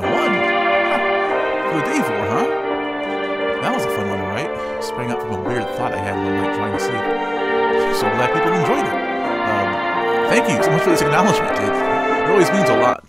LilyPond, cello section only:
\new Staff \with { instrumentName = "Cello section" } { \time 4/4 \key g \minor \tempo 4 = 94 f'2 ees'2 | d'2. r4 | r4 d4 g8 bes4. | a4 g4 f4 bes4 |
g8 a4 g8 a4 g4 | }